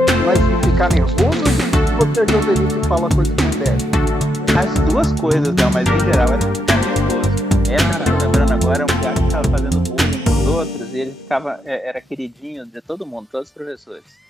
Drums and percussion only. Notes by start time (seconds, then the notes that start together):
0.08 snare, clap, closed hi-hat
0.35 kick, closed hi-hat
0.63 kick, closed hi-hat
0.90 kick, closed hi-hat
1.18 snare, closed hi-hat
1.32 snare
1.45 snare, open hi-hat
1.59 snare
1.73 kick, closed hi-hat
1.87 closed hi-hat
2.01 closed hi-hat
2.15 closed hi-hat
2.28 snare, closed hi-hat
2.42 closed hi-hat
2.56 closed hi-hat
2.70 closed hi-hat
2.83 closed hi-hat
2.97 closed hi-hat
3.11 kick, closed hi-hat
3.25 closed hi-hat
3.38 snare, closed hi-hat
3.52 closed hi-hat
3.66 closed hi-hat
3.79 closed hi-hat
3.93 kick, closed hi-hat
4.07 closed hi-hat
4.21 closed hi-hat
4.35 closed hi-hat
4.48 snare, clap, closed hi-hat
4.62 closed hi-hat
4.76 kick, closed hi-hat
4.90 closed hi-hat
5.04 closed hi-hat
5.17 closed hi-hat
5.31 closed hi-hat
5.45 closed hi-hat
5.58 snare, clap, closed hi-hat
5.72 closed hi-hat
5.86 closed hi-hat
6.00 closed hi-hat
6.13 kick, closed hi-hat
6.27 closed hi-hat
6.41 closed hi-hat
6.55 closed hi-hat
6.68 snare, clap, closed hi-hat
6.83 closed hi-hat
6.96 closed hi-hat
7.10 closed hi-hat
7.24 closed hi-hat
7.37 closed hi-hat
7.51 kick, closed hi-hat
7.65 closed hi-hat
7.79 snare, clap, closed hi-hat
7.93 closed hi-hat
8.06 closed hi-hat
8.20 closed hi-hat
8.34 kick, closed hi-hat
8.48 closed hi-hat
8.61 closed hi-hat
8.75 closed hi-hat
8.89 snare, clap, closed hi-hat
9.03 closed hi-hat
9.16 kick, closed hi-hat
9.30 closed hi-hat
9.44 kick, closed hi-hat
9.58 closed hi-hat
9.72 closed hi-hat
9.85 closed hi-hat
9.99 snare, clap, closed hi-hat
10.13 closed hi-hat
10.26 kick, crash